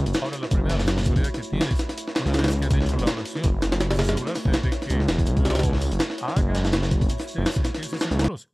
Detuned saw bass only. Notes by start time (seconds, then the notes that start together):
0.06 F#1
0.51 F#1
1.53 F#1
2.26 C#2
2.99 F#1
3.44 F#1
4.45 F#1
4.90 C#2
5.09 E1
5.27 C#2
5.92 F#1
6.36 F#1
7.38 F#1
8.11 C#2